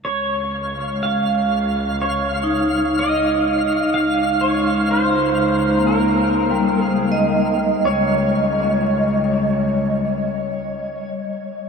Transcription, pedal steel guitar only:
0.05 1.02 C#5 medium
1.03 2.03 F5 medium
2.02 3.00 C#5 medium
2.99 3.94 D#5 medium
3.94 4.43 F5 medium
4.41 4.90 C#5 medium
4.91 5.90 C5 medium
5.87 6.83 A#4 medium
6.83 7.30 G#4 medium
7.85 11.10 C#5 medium

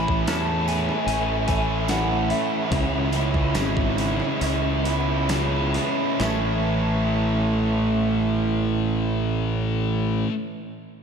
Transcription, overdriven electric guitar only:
0.00 0.27 A2 loud
0.00 0.27 E3 loud
0.00 0.27 A3 medium
0.00 0.29 C#4 medium
0.00 0.30 E4 medium
0.27 1.88 E3 medium
0.27 1.49 A3 medium
0.27 1.49 C#4 medium
0.27 1.47 E4 medium
1.48 1.88 A3 medium
1.48 1.90 C#4 medium
1.48 1.91 E4 medium
1.89 2.72 E3 medium
1.89 2.31 A3 medium
1.89 2.30 C#4 medium
1.89 2.29 E4 medium
2.29 2.70 A3 medium
2.29 2.73 C#4 medium
2.29 2.74 E4 medium
2.71 3.55 C#3 loud
2.71 3.53 E3 loud
2.71 3.14 G#3 loud
2.71 3.13 C#4 loud
2.71 3.12 E4 loud
3.13 3.55 G#3 medium
3.13 3.55 C#4 medium
3.13 3.56 E4 medium
3.54 5.28 E3 medium
3.54 4.86 G#3 medium
3.54 4.84 C#4 medium
3.54 4.83 E4 medium
4.84 5.30 G#3 medium
4.84 5.31 C#4 medium
4.84 5.32 E4 medium
5.30 6.18 E3 medium
5.30 5.76 G#3 medium
5.30 5.75 C#4 medium
5.30 5.73 E4 medium
5.75 6.19 G#3 medium
5.75 6.19 C#4 medium
5.75 6.18 E4 medium
6.21 10.28 A2 loud
6.21 10.29 E3 loud
6.21 10.30 A3 medium
6.21 10.31 C#4 loud
6.25 10.32 A4 loud

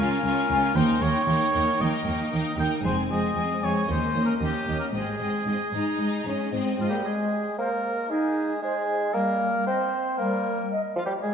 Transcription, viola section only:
0.00 0.22 C#4 soft
0.23 0.48 C#4 soft
0.49 0.75 C#4 soft
0.76 1.00 A#3 medium
1.02 1.26 A#3 soft
1.27 1.52 A#3 soft
1.53 1.79 A#3 soft
1.80 2.04 A#3 soft
2.06 2.30 A#3 soft
2.32 2.57 A#3 soft
2.58 2.83 A#3 soft
2.84 3.08 G#3 soft
3.10 3.35 G#3 soft
3.36 3.61 G#3 soft
3.62 3.88 G#3 soft
3.88 4.14 A#3 soft
4.15 4.40 A#3 soft
4.41 4.66 A#3 soft
4.67 4.93 A#3 soft
4.93 5.19 G#3 soft
5.20 5.45 G#3 soft
5.46 5.72 G#3 soft
5.73 5.98 G#3 soft
6.00 6.25 G#3 soft
6.26 6.52 G#3 soft
6.53 6.79 G#3 soft
6.80 7.05 G#3 soft

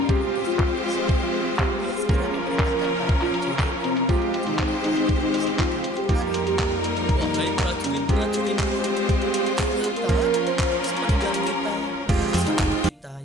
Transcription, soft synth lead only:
0.09 0.37 G4 loud
0.47 0.75 F4 loud
0.84 1.12 F4 medium
1.22 1.50 F4 medium
1.59 1.87 G4 medium
1.97 2.34 G#4 medium
2.47 2.75 A#4 medium
3.22 3.50 F4 medium
3.84 4.03 C4 medium
4.09 4.38 F4 loud
4.47 4.75 D#4 medium
4.84 5.13 D#4 medium
5.22 5.50 D#4 medium
5.59 5.88 F4 medium
5.97 6.34 G4 medium
6.47 6.75 G4 loud
7.21 7.50 D#4 medium
7.84 8.03 C#4 medium
8.09 8.37 G#4 loud
8.46 8.75 G4 medium
8.84 9.12 G4 loud
9.22 9.50 G4 loud
9.59 9.87 G#4 loud
9.96 10.34 A#4 medium
10.47 10.75 C5 loud
11.22 11.50 G4 loud
12.09 12.38 F4 loud
12.47 12.75 D#4 loud
12.84 12.89 D#4 loud

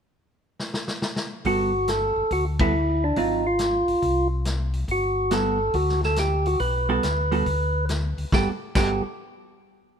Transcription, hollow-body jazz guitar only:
1.46 1.71 G3 soft
1.46 1.71 B3 soft
1.46 1.71 F#4 soft
1.46 1.72 A4 medium
2.60 2.73 G3 soft
2.60 2.73 B3 soft
2.60 2.73 F#4 medium
2.60 2.73 A4 medium
3.17 3.42 F#3 soft
3.17 3.43 C4 soft
3.17 3.43 F4 soft
5.31 5.57 G3 medium
5.31 5.57 B3 medium
5.31 5.57 F#4 medium
5.31 5.58 A4 medium
6.89 7.02 G3 medium
6.89 7.02 B3 medium
6.89 7.02 F#4 medium
6.89 7.02 A4 medium
7.32 7.45 G3 medium
7.32 7.45 B3 medium
7.32 7.45 F#4 medium
7.32 7.45 A4 medium
8.33 8.50 G3 medium
8.33 8.50 B3 medium
8.33 8.50 F#4 medium
8.33 8.50 A4 medium
8.76 9.01 G3 soft
8.76 9.02 B3 medium
8.76 9.02 F#4 medium
8.76 9.02 A4 medium

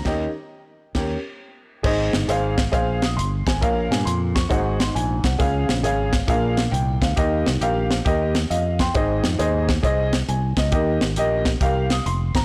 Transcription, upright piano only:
0.05 0.26 D#3 loud
0.05 0.25 C#4 medium
0.05 0.26 G4 loud
0.05 0.26 A#4 medium
0.05 0.26 D#5 medium
0.95 1.15 C#4 medium
0.95 1.15 G4 medium
0.95 1.15 A#4 medium
1.83 2.54 G#2 medium
1.83 2.13 G#4 medium
1.83 2.14 C5 medium
1.83 2.14 D#5 loud
2.28 2.58 G#4 medium
2.28 2.59 C5 medium
2.28 2.59 F5 loud
2.72 3.02 G#4 medium
2.72 3.02 C5 medium
2.72 3.03 F5 loud
3.03 3.17 D#6 medium
3.17 3.45 C6 medium
3.47 3.89 G#5 medium
3.61 4.32 A#2 medium
3.61 3.91 A#4 loud
3.61 3.92 C#5 medium
3.61 3.92 F5 loud
3.91 4.06 G#5 medium
4.05 4.34 C6 medium
4.35 4.78 C#6 medium
4.49 5.20 G#2 medium
4.49 4.80 D#4 loud
4.49 4.80 F#4 medium
4.49 4.80 G#4 medium
4.49 4.80 C5 medium
4.49 4.80 F#5 loud
4.80 4.95 C6 medium
4.95 5.23 G#5 medium
5.25 5.67 F#5 medium
5.39 6.10 C#3 medium
5.39 5.69 G#4 loud
5.39 5.69 C#5 medium
5.39 5.70 F5 loud
5.83 6.13 G#4 loud
5.83 6.14 C#5 medium
5.83 6.14 F5 medium
6.27 6.98 A#2 medium
6.27 6.58 D4 medium
6.27 6.58 F4 medium
6.27 6.58 G#4 medium
6.27 6.58 A#4 medium
6.27 6.59 F5 loud
6.72 7.00 G5 medium
7.02 7.44 F5 medium
7.16 7.87 D#3 medium
7.16 7.46 G4 medium
7.16 7.47 A#4 medium
7.16 7.47 D#5 loud
7.61 7.91 G4 medium
7.61 7.91 A#4 medium
7.61 7.92 F5 loud
8.05 8.35 G4 loud
8.05 8.35 A#4 medium
8.05 8.36 D#5 loud
8.50 8.78 D#5 medium
8.50 8.78 F5 medium
8.80 9.22 G5 medium
8.80 8.94 C6 medium
8.94 9.65 G#2 medium
8.94 9.24 G#4 medium
8.94 9.25 C5 medium
8.94 9.25 D#5 loud
9.39 9.69 G#4 medium
9.39 9.69 C5 medium
9.39 9.70 D#5 medium
9.83 10.13 G#4 medium
9.83 10.13 C5 medium
9.83 10.14 D#5 loud
10.29 10.56 G#5 medium
10.58 10.72 D#5 medium
10.72 11.42 D#3 medium
10.72 11.02 G4 medium
10.72 11.02 A#4 medium
10.72 11.03 D#5 loud
11.17 11.47 G4 medium
11.17 11.47 A#4 medium
11.17 11.48 D#5 loud
11.61 11.91 G4 medium
11.61 11.91 A#4 medium
11.61 11.92 F5 loud
11.91 12.05 D#6 medium
12.06 12.34 C6 medium
12.35 12.44 A#5 medium

